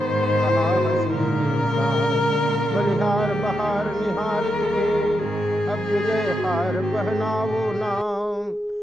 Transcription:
Already playing: D#3 B3 C5
0.10 G#2
0.61 D#3 B3
1.10 A#2 D3 G#3 A#4
1.62 D3 G#3
2.14 A#2
2.65 D3 G#3
3.18 D#2 G4
3.68 D#3 G3 A#4
4.20 D#2
4.68 D#3 G3
5.19 G#2 D#3 C4 G#4
5.70 D#3 C4
6.27 G#2
6.81 D#3 C4 G4
7.41 A#2 G4

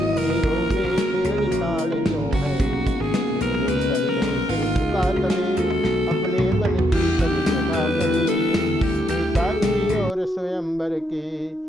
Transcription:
Already playing: G#1 D#3 F#3 B3 D#4 F#4 A#4 D#5
0.03 muted clean electric guitar stroke
0.17 F1 A#4, open hi-hat
0.30 B3
0.43 A#1 C#3 F3 A#3 C#4 F4 A#4, kick, closed hi-hat
0.57 muted clean electric guitar stroke
0.70 G#3 A#3 C#4 F4 A#4, kick, closed hi-hat
0.84 A#1 A#3
0.98 C#4, snare, closed hi-hat
1.24 C#2 A#3 C#4 F4 A#4 C#5, muted clean electric guitar stroke, closed hi-hat
1.38 G#3
1.52 A#1 A#3, closed hi-hat
1.78 muted clean electric guitar stroke, closed hi-hat
1.92 G#3
2.06 G#1, muted clean electric guitar stroke, snare, closed hi-hat
2.33 F#1 A#3 F#4, kick, open hi-hat
2.46 C#4
2.59 B1 B2 G#3 A#3 B3 D#4 G#4, kick, closed hi-hat
2.73 muted clean electric guitar stroke
2.86 G#3 A#3 B3 D#4 F#4, kick, closed hi-hat
3.00 G#1 A#3 G#4
3.14 B3, snare, closed hi-hat
3.40 B1 G#3 B3 D#4 A#4 B4, muted clean electric guitar stroke, closed hi-hat
3.55 G#3
3.68 C#2 A#3 B4, closed hi-hat
3.81 closed hi-hat
3.95 muted clean electric guitar stroke, closed hi-hat
4.09 F#3 A#4
4.22 B1 G#3, snare, closed hi-hat
4.35 muted clean electric guitar stroke
4.49 G#1 F4, open hi-hat
4.63 A#3
4.75 C#2 G#3 C#4 F4 G#4, kick, closed hi-hat
4.89 muted clean electric guitar stroke
5.02 G#3 C#4 F4 G#4, kick, closed hi-hat
5.16 C#2 A#3
5.30 C#4 F4, snare, closed hi-hat
5.56 D#2 G#3 C#4 F4 G#4 A4, muted clean electric guitar stroke, closed hi-hat
5.71 G#3
5.83 B1 A3 B3 D#4 F#4 A4, snare
6.11 muted clean electric guitar stroke, high tom
6.25 G#3
6.38 B1, muted clean electric guitar stroke, mid tom
6.52 mid tom
6.65 B1 A3, floor tom
6.79 B3, floor tom
6.92 E2 D3 G3 B3 D4 E4 G4, kick, crash
7.19 E2 G4, kick, closed hi-hat
7.46 D2 G3 B3 D4 E4 F#4, snare, closed hi-hat, tambourine
7.53 G4
7.73 E2 B4, closed hi-hat
8.01 E2, closed hi-hat
8.14 closed hi-hat
8.27 G3 B3 D4 E4 G4 A4, closed hi-hat
8.54 E2, snare, closed hi-hat, tambourine
8.81 D2 D3 G3 A3 D4 G4 A4, kick, open hi-hat
8.95 closed hi-hat
9.08 D2 G4, closed hi-hat
9.35 D2 A4, kick, closed hi-hat
9.62 B1 G3 A3 D4 G4 A4, snare, closed hi-hat, tambourine
9.89 A1, closed hi-hat

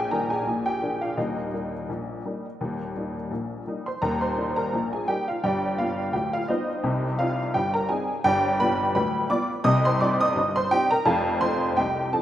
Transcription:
Already playing: A#1 A#2 G#4 G#5
0.11 D#3 G3 D#4 A#4 A#5
0.30 G#4 G#5
0.47 A#1 A#2
0.66 G4 G5
0.82 F3 A#3 D4
1.01 F4 F5
1.17 D#1 D#2 D#4 D#5
1.53 G3 A#3 D#4
1.89 A#1 A#2
2.25 G3 A#3 D#4
2.61 D#1 D#2
2.96 G3 A#3 D#4
3.31 A#1 A#2
3.67 G3 A#3 D#4
3.86 C5 C6
4.02 D#1 D#2 A#4 A#5
4.21 C5 C6
4.37 G3 A#3 D#4
4.56 A#4 A#5
4.73 A#1 A#2
4.93 G#4 G#5
5.08 G3 A#3 D#4 G4 G5
5.28 F4 F5
5.44 G1 G2 G4 D5 G5
5.78 G3 B3 F4 F5
6.13 D1 D2 G4 G5
6.33 F4 F5
6.48 G3 B3 D#4 F4 C5 D#5
6.84 C2 C3
7.19 G3 C4 D#4 F4 F5
7.54 G1 G2 G4 G5
7.74 A#4 A#5
7.89 G3 C4 D#4 G#4 G#5
8.24 G1 G2 G4 D5 G5
8.60 G3 B3 F4 B4 B5
8.95 D1 D2 B4 G5 B5
9.30 G3 B3 F4 D5 D6
9.64 C2 C3 D#5 D#6
9.85 C5 C6
10.01 G3 C4 D#4 D5 D6
10.20 D#5 D#6
10.36 G1 G2
10.56 C5 C6
10.71 G3 C4 D#4 G4 G5
10.91 A#4 A#5
11.05 F1 F2 A4 F5 A5
11.41 F3 C4 D#4 C5 C6
11.77 C2 C3 G4 D#5 G5
12.13 F3 C4 D#4 A4 A5

